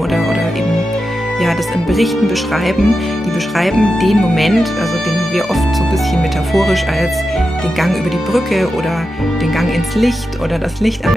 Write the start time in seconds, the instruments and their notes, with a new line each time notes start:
0.04 upright bass A1, grand piano A1 A2 E3 A3 C#4, string section C#4 G4 A4, violin E5
0.09 grand piano G4
0.53 violin C#5
0.98 violin B4
1.67 violin A4
1.87 grand piano D2 D3 G3 A#3 G4, upright bass D2, string section D4 G4 A#4, violin A#4
2.35 violin C5
2.76 upright bass D2, grand piano D2 D3 F#3 A3 F#4, string section D4 F#4 A4, violin D5
3.01 violin D5
3.24 violin D5
3.69 grand piano A1 A2 D3 F#3 A3 F#4, upright bass A1, string section D4 F#4 A4, violin A5
4.17 violin F#5
4.61 violin D5
5.53 upright bass C#2, grand piano C#2 C#3 G3 A3 E4, string section C#4 G4 A4, violin A5
5.99 violin F#5
6.47 violin E5
6.92 violin E5
7.35 grand piano D2 D3 F#3 A3 F#4, upright bass D2, string section D4 F#4 A4, violin F#5
7.59 violin D#5
7.83 violin D5
8.05 violin C5
8.51 violin A#4
8.72 violin A4
8.96 violin G4
9.17 upright bass G1, grand piano G1 G2 D3 G3 A#3, string section D4 G4 A#4
9.21 grand piano G4
11.04 grand piano G1 G2 D3 G3 A#3 F4, upright bass G1, violin D4, string section F4 G4 A#4, bandoneon D5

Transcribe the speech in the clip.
oder, oder eben ja das in Berichten beschreiben. Die beschreiben den Moment, also den wir oft so ein bisschen metaphorisch als den Gang über die Brücke oder den Gang ins Licht oder das Licht am